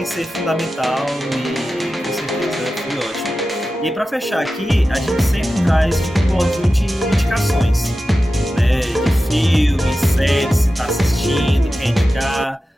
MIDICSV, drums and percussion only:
0, 0, Header, 1, 2, 480
1, 0, Start_track
1, 0, Tempo, 483871
1, 827, Time_signature, 4, 2, 24, 8
1, 12338, End_track
2, 0, Start_track
2, 0, Title_t, "Drums"
2, 107, Note_on_c, 9, 38, 87
2, 107, Note_on_c, 9, 46, 101
2, 207, Note_off_c, 9, 38, 0
2, 207, Note_off_c, 9, 46, 0
2, 239, Note_on_c, 9, 42, 52
2, 338, Note_off_c, 9, 42, 0
2, 348, Note_on_c, 9, 38, 90
2, 348, Note_on_c, 9, 42, 77
2, 447, Note_off_c, 9, 38, 0
2, 447, Note_off_c, 9, 42, 0
2, 588, Note_on_c, 9, 38, 86
2, 588, Note_on_c, 9, 46, 104
2, 688, Note_off_c, 9, 38, 0
2, 688, Note_off_c, 9, 46, 0
2, 720, Note_on_c, 9, 42, 55
2, 819, Note_off_c, 9, 42, 0
2, 828, Note_on_c, 9, 38, 91
2, 828, Note_on_c, 9, 42, 83
2, 928, Note_off_c, 9, 38, 0
2, 928, Note_off_c, 9, 42, 0
2, 960, Note_on_c, 9, 38, 84
2, 960, Note_on_c, 9, 42, 40
2, 1059, Note_off_c, 9, 38, 0
2, 1059, Note_off_c, 9, 42, 0
2, 1068, Note_on_c, 9, 38, 95
2, 1068, Note_on_c, 9, 46, 104
2, 1167, Note_off_c, 9, 38, 0
2, 1167, Note_off_c, 9, 46, 0
2, 1200, Note_on_c, 9, 38, 82
2, 1200, Note_on_c, 9, 42, 54
2, 1299, Note_off_c, 9, 38, 0
2, 1299, Note_off_c, 9, 42, 0
2, 1308, Note_on_c, 9, 38, 94
2, 1308, Note_on_c, 9, 42, 83
2, 1407, Note_off_c, 9, 38, 0
2, 1407, Note_off_c, 9, 42, 0
2, 1439, Note_on_c, 9, 38, 84
2, 1538, Note_off_c, 9, 38, 0
2, 1547, Note_on_c, 9, 38, 98
2, 1547, Note_on_c, 9, 46, 106
2, 1646, Note_off_c, 9, 38, 0
2, 1646, Note_off_c, 9, 46, 0
2, 1679, Note_on_c, 9, 38, 82
2, 1679, Note_on_c, 9, 42, 51
2, 1779, Note_off_c, 9, 38, 0
2, 1779, Note_off_c, 9, 42, 0
2, 1788, Note_on_c, 9, 38, 99
2, 1788, Note_on_c, 9, 42, 84
2, 1887, Note_off_c, 9, 38, 0
2, 1887, Note_off_c, 9, 42, 0
2, 1921, Note_on_c, 9, 38, 82
2, 2020, Note_off_c, 9, 38, 0
2, 2028, Note_on_c, 9, 38, 93
2, 2028, Note_on_c, 9, 46, 101
2, 2128, Note_off_c, 9, 38, 0
2, 2128, Note_off_c, 9, 46, 0
2, 2158, Note_on_c, 9, 38, 88
2, 2158, Note_on_c, 9, 42, 53
2, 2257, Note_off_c, 9, 38, 0
2, 2257, Note_off_c, 9, 42, 0
2, 2268, Note_on_c, 9, 38, 101
2, 2268, Note_on_c, 9, 42, 83
2, 2367, Note_off_c, 9, 38, 0
2, 2367, Note_off_c, 9, 42, 0
2, 2400, Note_on_c, 9, 38, 90
2, 2499, Note_off_c, 9, 38, 0
2, 2508, Note_on_c, 9, 38, 98
2, 2508, Note_on_c, 9, 46, 95
2, 2607, Note_off_c, 9, 38, 0
2, 2607, Note_off_c, 9, 46, 0
2, 2640, Note_on_c, 9, 38, 88
2, 2640, Note_on_c, 9, 42, 54
2, 2739, Note_off_c, 9, 38, 0
2, 2739, Note_off_c, 9, 42, 0
2, 2748, Note_on_c, 9, 38, 102
2, 2748, Note_on_c, 9, 42, 84
2, 2848, Note_off_c, 9, 38, 0
2, 2848, Note_off_c, 9, 42, 0
2, 2879, Note_on_c, 9, 38, 92
2, 2879, Note_on_c, 9, 42, 40
2, 2979, Note_off_c, 9, 38, 0
2, 2979, Note_off_c, 9, 42, 0
2, 2988, Note_on_c, 9, 38, 103
2, 2988, Note_on_c, 9, 46, 105
2, 3088, Note_off_c, 9, 38, 0
2, 3088, Note_off_c, 9, 46, 0
2, 3120, Note_on_c, 9, 38, 90
2, 3120, Note_on_c, 9, 42, 58
2, 3219, Note_off_c, 9, 38, 0
2, 3219, Note_off_c, 9, 42, 0
2, 3229, Note_on_c, 9, 38, 102
2, 3229, Note_on_c, 9, 42, 88
2, 3328, Note_off_c, 9, 38, 0
2, 3328, Note_off_c, 9, 42, 0
2, 3359, Note_on_c, 9, 38, 99
2, 3359, Note_on_c, 9, 42, 38
2, 3458, Note_off_c, 9, 38, 0
2, 3458, Note_off_c, 9, 42, 0
2, 3468, Note_on_c, 9, 38, 101
2, 3468, Note_on_c, 9, 46, 103
2, 3567, Note_off_c, 9, 38, 0
2, 3567, Note_off_c, 9, 46, 0
2, 3599, Note_on_c, 9, 38, 93
2, 3599, Note_on_c, 9, 42, 58
2, 3698, Note_off_c, 9, 38, 0
2, 3698, Note_off_c, 9, 42, 0
2, 4426, Note_on_c, 9, 39, 89
2, 4526, Note_off_c, 9, 39, 0
2, 4665, Note_on_c, 9, 36, 125
2, 4667, Note_on_c, 9, 42, 71
2, 4673, Note_on_c, 9, 82, 46
2, 4765, Note_off_c, 9, 36, 0
2, 4766, Note_off_c, 9, 42, 0
2, 4772, Note_off_c, 9, 82, 0
2, 4806, Note_on_c, 9, 82, 23
2, 4905, Note_off_c, 9, 82, 0
2, 4908, Note_on_c, 9, 46, 107
2, 4914, Note_on_c, 9, 82, 81
2, 5007, Note_off_c, 9, 46, 0
2, 5014, Note_off_c, 9, 82, 0
2, 5039, Note_on_c, 9, 37, 78
2, 5039, Note_on_c, 9, 42, 56
2, 5045, Note_on_c, 9, 82, 34
2, 5138, Note_off_c, 9, 37, 0
2, 5138, Note_off_c, 9, 42, 0
2, 5144, Note_off_c, 9, 82, 0
2, 5145, Note_on_c, 9, 36, 124
2, 5148, Note_on_c, 9, 42, 71
2, 5150, Note_on_c, 9, 38, 123
2, 5155, Note_on_c, 9, 82, 46
2, 5244, Note_off_c, 9, 36, 0
2, 5248, Note_off_c, 9, 42, 0
2, 5249, Note_off_c, 9, 38, 0
2, 5254, Note_off_c, 9, 82, 0
2, 5286, Note_on_c, 9, 82, 23
2, 5385, Note_off_c, 9, 82, 0
2, 5388, Note_on_c, 9, 46, 112
2, 5395, Note_on_c, 9, 82, 75
2, 5487, Note_off_c, 9, 46, 0
2, 5494, Note_off_c, 9, 82, 0
2, 5519, Note_on_c, 9, 42, 55
2, 5526, Note_on_c, 9, 82, 34
2, 5618, Note_off_c, 9, 42, 0
2, 5625, Note_off_c, 9, 82, 0
2, 5625, Note_on_c, 9, 36, 120
2, 5627, Note_on_c, 9, 42, 70
2, 5634, Note_on_c, 9, 82, 44
2, 5724, Note_off_c, 9, 36, 0
2, 5726, Note_off_c, 9, 42, 0
2, 5733, Note_off_c, 9, 82, 0
2, 5766, Note_on_c, 9, 82, 23
2, 5865, Note_off_c, 9, 82, 0
2, 5866, Note_on_c, 9, 37, 58
2, 5866, Note_on_c, 9, 46, 108
2, 5873, Note_on_c, 9, 82, 80
2, 5966, Note_off_c, 9, 37, 0
2, 5966, Note_off_c, 9, 46, 0
2, 5972, Note_off_c, 9, 82, 0
2, 5997, Note_on_c, 9, 42, 55
2, 6004, Note_on_c, 9, 82, 34
2, 6097, Note_off_c, 9, 42, 0
2, 6103, Note_off_c, 9, 82, 0
2, 6105, Note_on_c, 9, 36, 121
2, 6106, Note_on_c, 9, 42, 68
2, 6108, Note_on_c, 9, 38, 127
2, 6113, Note_on_c, 9, 82, 46
2, 6204, Note_off_c, 9, 36, 0
2, 6206, Note_off_c, 9, 42, 0
2, 6207, Note_off_c, 9, 38, 0
2, 6212, Note_off_c, 9, 82, 0
2, 6238, Note_on_c, 9, 42, 65
2, 6244, Note_on_c, 9, 82, 23
2, 6337, Note_off_c, 9, 42, 0
2, 6344, Note_off_c, 9, 82, 0
2, 6347, Note_on_c, 9, 46, 107
2, 6353, Note_on_c, 9, 82, 78
2, 6446, Note_off_c, 9, 46, 0
2, 6452, Note_off_c, 9, 82, 0
2, 6479, Note_on_c, 9, 42, 56
2, 6485, Note_on_c, 9, 82, 34
2, 6578, Note_off_c, 9, 42, 0
2, 6584, Note_off_c, 9, 82, 0
2, 6585, Note_on_c, 9, 36, 125
2, 6586, Note_on_c, 9, 42, 68
2, 6592, Note_on_c, 9, 82, 46
2, 6685, Note_off_c, 9, 36, 0
2, 6685, Note_off_c, 9, 42, 0
2, 6691, Note_off_c, 9, 82, 0
2, 6723, Note_on_c, 9, 82, 23
2, 6822, Note_off_c, 9, 82, 0
2, 6826, Note_on_c, 9, 46, 114
2, 6832, Note_on_c, 9, 82, 77
2, 6925, Note_off_c, 9, 46, 0
2, 6931, Note_off_c, 9, 82, 0
2, 6958, Note_on_c, 9, 37, 77
2, 6958, Note_on_c, 9, 42, 55
2, 6965, Note_on_c, 9, 82, 32
2, 7057, Note_off_c, 9, 37, 0
2, 7057, Note_off_c, 9, 42, 0
2, 7064, Note_off_c, 9, 82, 0
2, 7066, Note_on_c, 9, 36, 124
2, 7066, Note_on_c, 9, 42, 68
2, 7068, Note_on_c, 9, 38, 127
2, 7073, Note_on_c, 9, 82, 43
2, 7165, Note_off_c, 9, 36, 0
2, 7166, Note_off_c, 9, 42, 0
2, 7167, Note_off_c, 9, 38, 0
2, 7172, Note_off_c, 9, 82, 0
2, 7205, Note_on_c, 9, 82, 23
2, 7304, Note_off_c, 9, 82, 0
2, 7306, Note_on_c, 9, 46, 111
2, 7312, Note_on_c, 9, 82, 76
2, 7405, Note_off_c, 9, 46, 0
2, 7412, Note_off_c, 9, 82, 0
2, 7438, Note_on_c, 9, 37, 79
2, 7438, Note_on_c, 9, 42, 53
2, 7444, Note_on_c, 9, 82, 32
2, 7537, Note_off_c, 9, 37, 0
2, 7537, Note_off_c, 9, 42, 0
2, 7543, Note_off_c, 9, 82, 0
2, 7546, Note_on_c, 9, 36, 120
2, 7546, Note_on_c, 9, 42, 66
2, 7553, Note_on_c, 9, 82, 41
2, 7645, Note_off_c, 9, 36, 0
2, 7646, Note_off_c, 9, 42, 0
2, 7652, Note_off_c, 9, 82, 0
2, 7685, Note_on_c, 9, 82, 22
2, 7784, Note_off_c, 9, 82, 0
2, 7786, Note_on_c, 9, 46, 116
2, 7793, Note_on_c, 9, 82, 77
2, 7885, Note_off_c, 9, 46, 0
2, 7892, Note_off_c, 9, 82, 0
2, 7919, Note_on_c, 9, 42, 53
2, 7925, Note_on_c, 9, 82, 33
2, 8018, Note_off_c, 9, 42, 0
2, 8024, Note_off_c, 9, 82, 0
2, 8026, Note_on_c, 9, 36, 127
2, 8026, Note_on_c, 9, 37, 66
2, 8026, Note_on_c, 9, 42, 68
2, 8028, Note_on_c, 9, 38, 127
2, 8033, Note_on_c, 9, 82, 44
2, 8126, Note_off_c, 9, 36, 0
2, 8126, Note_off_c, 9, 37, 0
2, 8126, Note_off_c, 9, 42, 0
2, 8127, Note_off_c, 9, 38, 0
2, 8132, Note_off_c, 9, 82, 0
2, 8158, Note_on_c, 9, 42, 59
2, 8165, Note_on_c, 9, 82, 22
2, 8258, Note_off_c, 9, 42, 0
2, 8264, Note_off_c, 9, 82, 0
2, 8268, Note_on_c, 9, 46, 110
2, 8275, Note_on_c, 9, 82, 72
2, 8367, Note_off_c, 9, 46, 0
2, 8374, Note_off_c, 9, 82, 0
2, 8400, Note_on_c, 9, 42, 54
2, 8406, Note_on_c, 9, 82, 34
2, 8499, Note_off_c, 9, 42, 0
2, 8505, Note_off_c, 9, 82, 0
2, 8506, Note_on_c, 9, 36, 127
2, 8508, Note_on_c, 9, 42, 67
2, 8515, Note_on_c, 9, 82, 45
2, 8606, Note_off_c, 9, 36, 0
2, 8607, Note_off_c, 9, 42, 0
2, 8614, Note_off_c, 9, 82, 0
2, 8646, Note_on_c, 9, 82, 22
2, 8745, Note_off_c, 9, 82, 0
2, 8748, Note_on_c, 9, 46, 116
2, 8754, Note_on_c, 9, 82, 77
2, 8847, Note_off_c, 9, 46, 0
2, 8854, Note_off_c, 9, 82, 0
2, 8881, Note_on_c, 9, 37, 79
2, 8881, Note_on_c, 9, 42, 52
2, 8887, Note_on_c, 9, 82, 32
2, 8980, Note_off_c, 9, 37, 0
2, 8980, Note_off_c, 9, 42, 0
2, 8986, Note_off_c, 9, 82, 0
2, 8987, Note_on_c, 9, 36, 126
2, 8990, Note_on_c, 9, 42, 65
2, 8991, Note_on_c, 9, 38, 124
2, 8996, Note_on_c, 9, 82, 44
2, 9086, Note_off_c, 9, 36, 0
2, 9089, Note_off_c, 9, 42, 0
2, 9090, Note_off_c, 9, 38, 0
2, 9095, Note_off_c, 9, 82, 0
2, 9126, Note_on_c, 9, 82, 23
2, 9226, Note_off_c, 9, 82, 0
2, 9230, Note_on_c, 9, 46, 115
2, 9237, Note_on_c, 9, 82, 74
2, 9329, Note_off_c, 9, 46, 0
2, 9336, Note_off_c, 9, 82, 0
2, 9360, Note_on_c, 9, 42, 51
2, 9366, Note_on_c, 9, 82, 33
2, 9459, Note_off_c, 9, 42, 0
2, 9466, Note_off_c, 9, 82, 0
2, 9467, Note_on_c, 9, 36, 127
2, 9469, Note_on_c, 9, 42, 65
2, 9476, Note_on_c, 9, 82, 43
2, 9566, Note_off_c, 9, 36, 0
2, 9569, Note_off_c, 9, 42, 0
2, 9575, Note_off_c, 9, 82, 0
2, 9608, Note_on_c, 9, 82, 21
2, 9707, Note_off_c, 9, 82, 0
2, 9711, Note_on_c, 9, 37, 62
2, 9711, Note_on_c, 9, 46, 108
2, 9717, Note_on_c, 9, 82, 73
2, 9810, Note_off_c, 9, 37, 0
2, 9810, Note_off_c, 9, 46, 0
2, 9816, Note_off_c, 9, 82, 0
2, 9842, Note_on_c, 9, 42, 53
2, 9848, Note_on_c, 9, 82, 31
2, 9941, Note_off_c, 9, 42, 0
2, 9947, Note_on_c, 9, 36, 121
2, 9948, Note_off_c, 9, 82, 0
2, 9950, Note_on_c, 9, 42, 66
2, 9951, Note_on_c, 9, 38, 124
2, 9956, Note_on_c, 9, 82, 42
2, 10046, Note_off_c, 9, 36, 0
2, 10049, Note_off_c, 9, 42, 0
2, 10050, Note_off_c, 9, 38, 0
2, 10055, Note_off_c, 9, 82, 0
2, 10081, Note_on_c, 9, 42, 60
2, 10087, Note_on_c, 9, 82, 22
2, 10180, Note_off_c, 9, 42, 0
2, 10187, Note_off_c, 9, 82, 0
2, 10189, Note_on_c, 9, 46, 109
2, 10195, Note_on_c, 9, 82, 73
2, 10288, Note_off_c, 9, 46, 0
2, 10295, Note_off_c, 9, 82, 0
2, 10320, Note_on_c, 9, 42, 54
2, 10327, Note_on_c, 9, 82, 32
2, 10419, Note_off_c, 9, 42, 0
2, 10426, Note_off_c, 9, 82, 0
2, 10427, Note_on_c, 9, 36, 127
2, 10429, Note_on_c, 9, 42, 64
2, 10436, Note_on_c, 9, 82, 44
2, 10526, Note_off_c, 9, 36, 0
2, 10528, Note_off_c, 9, 42, 0
2, 10535, Note_off_c, 9, 82, 0
2, 10567, Note_on_c, 9, 82, 23
2, 10666, Note_off_c, 9, 82, 0
2, 10669, Note_on_c, 9, 46, 113
2, 10676, Note_on_c, 9, 82, 80
2, 10769, Note_off_c, 9, 46, 0
2, 10775, Note_off_c, 9, 82, 0
2, 10800, Note_on_c, 9, 37, 82
2, 10800, Note_on_c, 9, 42, 51
2, 10807, Note_on_c, 9, 82, 31
2, 10899, Note_off_c, 9, 37, 0
2, 10899, Note_off_c, 9, 42, 0
2, 10906, Note_off_c, 9, 82, 0
2, 10907, Note_on_c, 9, 36, 116
2, 10908, Note_on_c, 9, 42, 65
2, 10910, Note_on_c, 9, 38, 119
2, 10915, Note_on_c, 9, 82, 44
2, 11006, Note_off_c, 9, 36, 0
2, 11007, Note_off_c, 9, 42, 0
2, 11009, Note_off_c, 9, 38, 0
2, 11014, Note_off_c, 9, 82, 0
2, 11046, Note_on_c, 9, 82, 23
2, 11145, Note_off_c, 9, 82, 0
2, 11147, Note_on_c, 9, 46, 109
2, 11154, Note_on_c, 9, 82, 78
2, 11247, Note_off_c, 9, 46, 0
2, 11253, Note_off_c, 9, 82, 0
2, 11279, Note_on_c, 9, 37, 88
2, 11279, Note_on_c, 9, 42, 50
2, 11286, Note_on_c, 9, 82, 34
2, 11378, Note_off_c, 9, 37, 0
2, 11378, Note_off_c, 9, 42, 0
2, 11385, Note_off_c, 9, 82, 0
2, 11387, Note_on_c, 9, 36, 127
2, 11388, Note_on_c, 9, 42, 64
2, 11394, Note_on_c, 9, 82, 43
2, 11486, Note_off_c, 9, 36, 0
2, 11487, Note_off_c, 9, 42, 0
2, 11494, Note_off_c, 9, 82, 0
2, 11527, Note_on_c, 9, 82, 21
2, 11626, Note_off_c, 9, 82, 0
2, 11628, Note_on_c, 9, 46, 112
2, 11635, Note_on_c, 9, 82, 80
2, 11727, Note_off_c, 9, 46, 0
2, 11734, Note_off_c, 9, 82, 0
2, 11759, Note_on_c, 9, 42, 49
2, 11766, Note_on_c, 9, 82, 34
2, 11858, Note_off_c, 9, 42, 0
2, 11865, Note_off_c, 9, 82, 0
2, 11867, Note_on_c, 9, 36, 127
2, 11868, Note_on_c, 9, 37, 69
2, 11868, Note_on_c, 9, 42, 62
2, 11869, Note_on_c, 9, 38, 121
2, 11874, Note_on_c, 9, 82, 43
2, 11966, Note_off_c, 9, 36, 0
2, 11967, Note_off_c, 9, 37, 0
2, 11967, Note_off_c, 9, 42, 0
2, 11968, Note_off_c, 9, 38, 0
2, 11974, Note_off_c, 9, 82, 0
2, 11999, Note_on_c, 9, 42, 61
2, 12006, Note_on_c, 9, 82, 21
2, 12099, Note_off_c, 9, 42, 0
2, 12105, Note_off_c, 9, 82, 0
2, 12108, Note_on_c, 9, 46, 107
2, 12115, Note_on_c, 9, 82, 77
2, 12207, Note_off_c, 9, 46, 0
2, 12214, Note_off_c, 9, 82, 0
2, 12240, Note_on_c, 9, 42, 50
2, 12247, Note_on_c, 9, 82, 34
2, 12338, Note_off_c, 9, 42, 0
2, 12338, Note_off_c, 9, 82, 0
2, 12338, End_track
0, 0, End_of_file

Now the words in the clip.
que ser fundamental e com certeza foi ótimo. E para fechar aqui, a gente sempre traz tipo um bloquinho de indicações, né, de filmes, séries, se está assistindo, quer indicar,